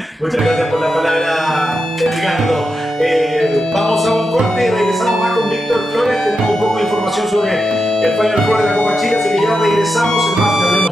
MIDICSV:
0, 0, Header, 1, 4, 480
1, 0, Start_track
1, 0, Key_signature, 2, "major"
1, 0, Tempo, 665927
1, 280, Time_signature, 6, 3, 24, 8
1, 7839, End_track
2, 0, Start_track
2, 0, Title_t, "Violin"
2, 0, Program_c, 0, 40
2, 284, Note_on_c, 0, 78, 71
2, 506, Note_off_c, 0, 78, 0
2, 525, Note_on_c, 0, 83, 80
2, 775, Note_on_c, 0, 81, 73
2, 785, Note_off_c, 0, 83, 0
2, 1487, Note_on_c, 0, 79, 75
2, 1498, Note_off_c, 0, 81, 0
2, 1725, Note_off_c, 0, 79, 0
2, 1734, Note_on_c, 0, 78, 76
2, 2451, Note_on_c, 0, 76, 80
2, 2461, Note_off_c, 0, 78, 0
2, 3166, Note_off_c, 0, 76, 0
2, 3177, Note_on_c, 0, 78, 74
2, 3405, Note_off_c, 0, 78, 0
2, 3411, Note_on_c, 0, 83, 82
2, 3648, Note_on_c, 0, 81, 72
2, 3659, Note_off_c, 0, 83, 0
2, 4364, Note_off_c, 0, 81, 0
2, 4368, Note_on_c, 0, 79, 81
2, 4600, Note_off_c, 0, 79, 0
2, 4610, Note_on_c, 0, 78, 85
2, 5308, Note_off_c, 0, 78, 0
2, 5314, Note_on_c, 0, 76, 90
2, 6020, Note_off_c, 0, 76, 0
2, 6034, Note_on_c, 0, 78, 89
2, 6761, Note_on_c, 0, 83, 95
2, 6771, Note_off_c, 0, 78, 0
2, 7238, Note_off_c, 0, 83, 0
2, 7241, Note_on_c, 0, 85, 97
2, 7473, Note_off_c, 0, 85, 0
2, 7476, Note_on_c, 0, 86, 109
2, 7839, Note_off_c, 0, 86, 0
2, 7839, End_track
3, 0, Start_track
3, 0, Title_t, "Trombone"
3, 0, Program_c, 1, 57
3, 278, Note_on_c, 1, 50, 61
3, 972, Note_off_c, 1, 50, 0
3, 999, Note_on_c, 1, 52, 58
3, 1722, Note_on_c, 1, 50, 60
3, 1733, Note_off_c, 1, 52, 0
3, 2444, Note_on_c, 1, 52, 57
3, 2454, Note_off_c, 1, 50, 0
3, 3163, Note_on_c, 1, 54, 63
3, 3173, Note_off_c, 1, 52, 0
3, 3883, Note_on_c, 1, 50, 63
3, 3893, Note_off_c, 1, 54, 0
3, 4599, Note_off_c, 1, 50, 0
3, 4603, Note_on_c, 1, 45, 60
3, 5108, Note_off_c, 1, 45, 0
3, 5319, Note_on_c, 1, 45, 66
3, 6008, Note_off_c, 1, 45, 0
3, 6036, Note_on_c, 1, 50, 68
3, 6760, Note_on_c, 1, 52, 63
3, 6771, Note_off_c, 1, 50, 0
3, 7469, Note_off_c, 1, 52, 0
3, 7474, Note_on_c, 1, 50, 69
3, 7839, Note_off_c, 1, 50, 0
3, 7839, End_track
4, 0, Start_track
4, 0, Title_t, "Frame drum"
4, 280, Note_on_c, 9, 64, 70
4, 352, Note_off_c, 9, 64, 0
4, 1242, Note_on_c, 9, 64, 46
4, 1314, Note_off_c, 9, 64, 0
4, 1485, Note_on_c, 9, 64, 49
4, 1557, Note_off_c, 9, 64, 0
4, 1719, Note_on_c, 9, 64, 67
4, 1791, Note_off_c, 9, 64, 0
4, 2683, Note_on_c, 9, 64, 49
4, 2755, Note_off_c, 9, 64, 0
4, 2925, Note_on_c, 9, 64, 45
4, 2997, Note_off_c, 9, 64, 0
4, 3166, Note_on_c, 9, 64, 75
4, 3238, Note_off_c, 9, 64, 0
4, 4130, Note_on_c, 9, 64, 47
4, 4202, Note_off_c, 9, 64, 0
4, 4365, Note_on_c, 9, 64, 49
4, 4437, Note_off_c, 9, 64, 0
4, 4602, Note_on_c, 9, 64, 73
4, 4674, Note_off_c, 9, 64, 0
4, 5557, Note_on_c, 9, 64, 45
4, 5629, Note_off_c, 9, 64, 0
4, 5799, Note_on_c, 9, 64, 49
4, 5871, Note_off_c, 9, 64, 0
4, 6035, Note_on_c, 9, 64, 71
4, 6107, Note_off_c, 9, 64, 0
4, 6998, Note_on_c, 9, 64, 49
4, 7070, Note_off_c, 9, 64, 0
4, 7238, Note_on_c, 9, 64, 48
4, 7311, Note_off_c, 9, 64, 0
4, 7477, Note_on_c, 9, 64, 75
4, 7549, Note_off_c, 9, 64, 0
4, 7839, End_track
0, 0, End_of_file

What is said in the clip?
Muchas gracias por la palabra, Edgardo. eh, vamos a un corte y regresamos más con Víctor Flores. Tenemos un poco de información sobre el Final Four de la Copa Chile, así que ya regresamos en más de Hablemos